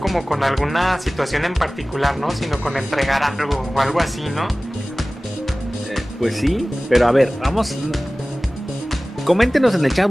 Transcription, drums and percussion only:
0.07 kick loud
0.07 snare loud
0.07 closed hi-hat loud
0.20 closed hi-hat medium
0.32 closed hi-hat medium
0.45 closed hi-hat medium
0.57 kick loud
0.57 closed hi-hat loud
0.70 closed hi-hat medium
0.81 closed hi-hat medium
0.93 closed hi-hat medium
1.06 kick loud
1.06 snare loud
1.06 closed hi-hat loud
1.18 closed hi-hat medium
1.31 snare soft
1.31 closed hi-hat medium
1.43 closed hi-hat soft
1.55 kick loud
1.55 closed hi-hat loud
1.67 closed hi-hat medium
1.80 closed hi-hat soft
1.92 closed hi-hat medium
2.04 kick loud
2.04 snare loud
2.04 closed hi-hat medium
2.17 closed hi-hat medium
2.29 snare medium
2.29 closed hi-hat medium
2.41 snare medium
2.41 closed hi-hat medium
2.53 kick loud
2.53 closed hi-hat loud
2.53 crash loud
2.66 closed hi-hat medium
2.78 open hi-hat loud
2.90 closed hi-hat medium
3.02 kick loud
3.02 snare loud
3.02 clap medium
3.02 closed hi-hat loud
3.14 closed hi-hat medium
3.26 open hi-hat loud
3.40 closed hi-hat medium
3.52 kick loud
3.52 clap soft
3.52 closed hi-hat loud
3.64 closed hi-hat medium
3.77 open hi-hat loud
3.89 closed hi-hat medium
4.00 kick loud
4.00 snare loud
4.00 clap medium
4.00 closed hi-hat loud
4.13 closed hi-hat medium
4.26 open hi-hat medium
4.37 closed hi-hat medium
4.50 kick loud
4.50 closed hi-hat medium
4.62 closed hi-hat medium
4.74 open hi-hat loud
4.87 closed hi-hat medium
4.99 kick loud
4.99 snare loud
4.99 clap loud
4.99 closed hi-hat loud
5.11 closed hi-hat medium
5.24 snare soft
5.24 open hi-hat loud
5.36 closed hi-hat medium
5.48 kick loud
5.48 clap medium
5.48 closed hi-hat loud
5.60 closed hi-hat medium
5.73 open hi-hat loud
5.86 closed hi-hat medium
5.97 kick loud
5.97 snare loud
5.97 clap medium
5.97 closed hi-hat medium
6.10 closed hi-hat medium
6.23 open hi-hat loud
6.35 closed hi-hat medium
6.47 kick loud
6.47 closed hi-hat loud
6.59 closed hi-hat medium
6.72 open hi-hat loud
6.85 closed hi-hat medium
6.96 kick loud
6.96 snare loud
6.96 clap loud
6.96 closed hi-hat loud
7.08 closed hi-hat medium
7.21 open hi-hat loud
7.33 closed hi-hat medium
7.45 kick loud
7.45 clap soft
7.45 closed hi-hat loud
7.57 closed hi-hat medium
7.70 open hi-hat loud
7.83 closed hi-hat medium
7.94 kick loud
7.94 snare loud
7.94 clap medium
7.94 closed hi-hat medium
8.07 closed hi-hat medium
8.19 open hi-hat loud
8.32 closed hi-hat medium
8.44 kick loud
8.44 closed hi-hat loud
8.56 closed hi-hat medium
8.68 open hi-hat loud
8.81 closed hi-hat medium
8.92 kick loud
8.92 snare loud
8.92 clap medium
8.92 closed hi-hat loud
9.05 closed hi-hat medium
9.17 snare soft
9.17 open hi-hat loud
9.29 closed hi-hat medium
9.42 kick loud
9.42 clap soft
9.42 closed hi-hat medium
9.54 closed hi-hat medium
9.66 open hi-hat loud
9.79 closed hi-hat medium
9.91 kick loud
9.91 snare loud
9.91 clap medium
9.91 closed hi-hat medium

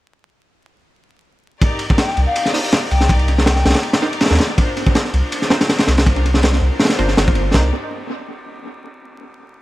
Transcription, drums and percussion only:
1.61 kick loud
1.61 ride medium
1.79 ride medium
1.90 kick loud
1.98 snare loud
1.98 ride medium
2.08 snare soft
2.17 ride medium
2.36 ride medium
2.46 snare soft
2.54 open hi-hat medium
2.64 ride soft
2.72 snare loud
2.72 ride medium
2.91 ride medium
3.01 snare soft
3.09 kick loud
3.09 ride medium
3.19 ride soft
3.28 ride medium
3.38 snare medium
3.46 snare loud
3.46 ride loud
3.56 snare soft
3.65 snare medium
3.65 ride medium
3.70 snare medium
3.70 ride medium
3.74 snare loud
3.74 ride medium
3.83 ride medium
3.93 snare loud
3.93 ride medium
4.02 snare soft
4.13 ride medium
4.21 snare medium
4.21 ride medium
4.25 snare medium
4.25 ride medium
4.30 snare medium
4.30 ride medium
4.35 snare medium
4.35 ride medium
4.39 snare loud
4.39 ride medium
4.58 kick loud
4.58 ride medium
4.77 ride medium
4.86 kick loud
4.95 snare loud
4.95 ride medium
5.05 snare soft
5.14 ride medium
5.32 ride medium
5.42 snare soft
5.50 snare loud
5.50 ride medium
5.61 snare loud
5.61 ride medium
5.69 snare loud
5.69 ride medium
5.78 snare loud
5.78 ride medium
5.87 snare medium
5.87 ride medium
5.98 snare loud
5.98 ride medium
6.06 kick loud
6.06 ride medium
6.16 ride medium
6.26 ride medium
6.34 snare medium
6.43 snare loud
6.43 ride medium
6.53 snare soft
6.79 snare medium
6.79 ride medium
6.85 snare medium
6.85 ride medium
6.89 snare loud
6.89 ride medium
6.99 ride medium
7.08 snare soft
7.17 snare loud
7.17 ride medium
7.28 kick loud
7.35 ride medium
7.54 kick loud
7.54 snare loud
7.54 china medium

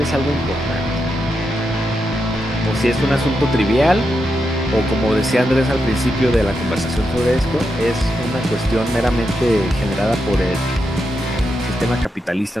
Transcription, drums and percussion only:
6.34 kick loud
6.34 open hi-hat medium
6.55 open hi-hat soft
6.76 snare loud
6.76 open hi-hat medium
6.96 kick medium
6.96 open hi-hat soft
7.17 open hi-hat medium
7.39 kick medium
7.39 open hi-hat soft
7.60 snare loud
7.60 open hi-hat medium
7.80 open hi-hat soft
8.01 kick loud
8.01 open hi-hat medium
8.23 open hi-hat soft
8.44 snare loud
8.44 open hi-hat medium
8.65 kick medium
8.65 open hi-hat soft
8.87 open hi-hat medium
9.07 kick medium
9.07 open hi-hat soft
9.28 snare medium
9.28 open hi-hat medium
9.41 snare soft
9.50 open hi-hat soft
9.71 kick loud
9.71 open hi-hat medium
9.92 open hi-hat soft
10.12 snare medium
10.12 open hi-hat medium
10.33 kick medium
10.33 open hi-hat soft
10.55 open hi-hat medium
10.76 kick medium
10.76 open hi-hat soft
10.97 snare medium
10.97 open hi-hat medium
11.18 open hi-hat soft
11.39 kick loud
11.39 open hi-hat medium
11.60 open hi-hat soft
11.80 snare loud
11.80 open hi-hat medium

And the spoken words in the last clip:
es algo importante. O si es un asunto trivial, o como decía Andrés al principio de la conversación sobre esto, es una cuestión meramente generada por el, el sistema capitalista